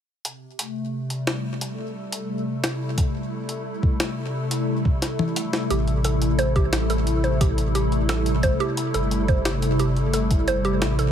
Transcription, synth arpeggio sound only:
5.70 5.77 G4 medium
6.05 6.11 A4 medium
6.39 6.49 C5 loud
6.56 6.66 G4 medium
6.90 7.06 A4 medium
7.24 7.34 C5 medium
7.41 7.47 G4 medium
7.75 7.81 G4 medium
8.09 8.15 A4 medium
8.43 8.54 C5 loud
8.60 8.71 G4 loud
8.94 9.10 A4 medium
9.28 9.39 C5 medium
9.45 9.52 G4 medium
9.80 9.86 G4 medium
10.14 10.20 A4 medium
10.48 10.58 C5 loud
10.65 10.75 G4 loud
10.99 11.11 A4 medium

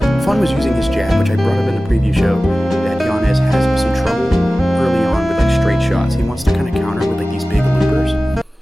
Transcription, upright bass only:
0.01 0.14 C2 medium
0.27 1.04 C2 medium
1.09 1.85 G2 medium
1.89 2.14 C2 medium
2.16 2.29 F2 medium
2.43 3.20 F2 medium
3.23 4.00 C2 medium
4.04 4.29 F2 medium
4.31 4.44 F2 medium
4.58 5.35 F2 medium
5.39 6.16 C2 medium
6.20 6.45 E2 medium
6.46 6.59 F2 medium
6.72 7.49 F2 medium
7.54 8.31 C2 medium
8.33 8.42 F2 medium

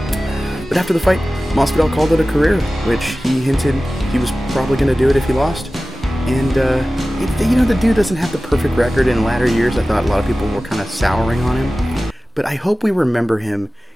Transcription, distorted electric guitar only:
0.10 0.55 C#2 medium
0.10 0.55 G#2 loud
0.10 0.56 C#3 loud
0.58 muted distorted electric guitar stroke medium
1.03 1.49 E2 medium
1.03 1.49 B2 medium
1.03 1.49 E3 loud
1.51 1.81 C#2 medium
1.51 1.81 G#2 loud
1.51 1.81 C#3 loud
1.82 1.96 E2 loud
1.82 1.96 B2 loud
1.97 2.43 A2 loud
1.97 2.43 E3 loud
1.97 2.43 A3 loud
2.44 2.59 C#2 medium
2.44 2.59 G#2 medium
2.60 3.06 C#2 loud
2.60 3.06 G#2 loud
2.60 3.06 C#3 loud
3.07 muted distorted electric guitar stroke medium
3.53 3.99 E2 medium
3.53 3.99 B2 medium
3.53 4.00 E3 loud
4.01 4.78 C#2 medium
4.01 4.78 G#2 medium
4.01 4.78 C#3 loud
4.78 5.09 D#2 loud
4.78 5.09 A#2 loud
4.78 5.09 D#3 loud
5.10 5.56 C#2 loud
5.10 5.56 G#2 loud
5.10 5.56 C#3 loud
5.57 muted distorted electric guitar stroke medium
6.04 6.49 E2 medium
6.04 6.49 B2 loud
6.04 6.49 E3 loud
6.50 7.26 C#2 loud
6.50 7.27 G#2 loud
6.50 7.27 C#3 loud
7.27 7.58 D#2 loud
7.27 7.58 A#2 loud
7.27 7.58 D#3 loud
7.59 8.05 C#2 medium
7.59 8.05 G#2 loud
7.59 8.05 C#3 loud
8.06 muted distorted electric guitar stroke medium
8.52 8.98 E2 medium
8.52 8.98 B2 loud
8.52 8.98 E3 loud
8.99 9.76 C#2 loud
8.99 9.76 G#2 loud
8.99 9.76 C#3 loud
9.77 10.07 D#2 loud
9.77 10.07 A#2 medium
9.77 10.07 D#3 loud
10.07 10.53 C#2 loud
10.07 10.54 G#2 loud
10.07 10.54 C#3 loud
10.55 muted distorted electric guitar stroke medium
11.00 11.47 E2 medium
11.00 11.47 B2 loud
11.00 11.47 E3 loud
11.48 11.78 C#2 loud
11.48 11.79 G#2 loud
11.48 11.79 C#3 loud
11.79 11.94 E2 loud
11.79 11.94 B2 loud
11.95 12.10 A2 loud
11.95 12.10 E3 loud
11.95 12.10 A3 loud

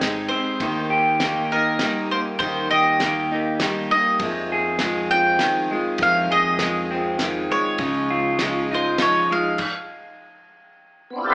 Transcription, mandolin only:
0.00 0.28 D#5 medium
0.29 1.52 C5 medium
1.52 2.11 A#4 medium
2.11 2.19 C5 medium
2.39 2.68 C5 medium
2.71 3.90 D#5 medium
3.91 5.15 D#5 medium
5.11 6.02 G5 medium
6.03 6.33 F5 loud
6.32 7.47 D#5 medium
7.52 8.67 C#5 medium
8.74 9.02 C5 medium
9.02 9.32 C#5 medium
9.32 11.07 F5 medium

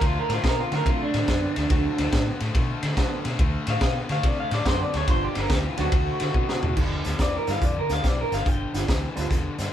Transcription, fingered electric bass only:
0.01 0.18 D2 medium
0.29 0.38 A2 medium
0.44 0.61 B2 medium
0.72 0.81 D3 medium
0.86 1.03 C3 loud
1.14 1.23 A2 medium
1.28 1.45 F#2 medium
1.57 1.65 D2 medium
1.70 1.87 D2 medium
1.99 2.07 D2 medium
2.13 2.30 A2 medium
2.41 2.50 A2 loud
2.55 2.72 B2 medium
2.83 2.92 D3 loud
2.97 3.14 C3 medium
3.25 3.34 B2 medium
3.39 3.56 D2 loud
3.67 3.76 A2 medium
3.81 3.98 B2 medium
4.10 4.18 D3 loud
4.24 4.41 C3 loud
4.51 4.60 A2 medium
4.66 4.83 F#2 medium
4.94 5.03 D2 medium
5.08 5.25 G1 loud
5.36 5.45 G1 medium
5.50 5.67 D2 medium
5.79 5.87 D2 loud
6.21 6.30 D3 loud
6.35 6.52 C3 medium
6.63 6.72 B2 medium
6.77 6.94 G1 medium
7.05 7.14 D2 medium
7.19 7.36 E2 medium
7.48 7.57 G2 medium
7.62 7.79 F2 medium
7.90 7.98 D2 medium
8.04 8.21 B1 medium
8.32 8.41 G1 medium
8.46 8.63 G1 medium
8.74 8.83 G1 medium
8.89 9.06 D2 medium
9.17 9.26 D2 medium
9.31 9.48 E2 loud
9.59 9.67 G2 medium

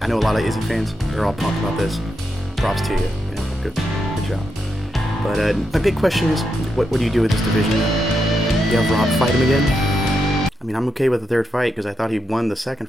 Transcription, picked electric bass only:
0.00 0.10 G1 medium
0.22 0.50 A1 medium
0.61 0.90 A1 medium
1.01 1.29 D2 medium
1.39 1.68 A1 medium
1.79 2.08 A1 medium
2.18 2.47 F#1 medium
2.58 2.87 G1 medium
2.98 3.26 G1 medium
3.37 3.66 C2 medium
3.77 4.06 G1 medium
4.15 4.44 G1 medium
4.56 4.84 G1 medium
4.95 5.24 A1 medium
5.34 5.63 A1 medium
5.74 6.03 D2 medium
6.13 6.42 A1 medium
6.52 6.81 A1 medium
6.91 7.20 A1 medium
7.31 7.61 A1 medium
7.69 7.99 A1 medium
8.09 8.39 A1 medium
8.49 8.79 A1 medium
8.88 9.18 E2 loud
9.28 9.58 F1 medium
9.67 9.97 G1 loud
10.05 10.35 G1 loud
10.44 10.49 G1 medium

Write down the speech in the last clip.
I know a lot of Izzy fans. They're all pumped about this. Props to you. You know, good, good job. But uh, my big question is, what what do you do with this division though? Do you have Rob fight him again? I mean, I'm okay with the third fight because I thought he won the second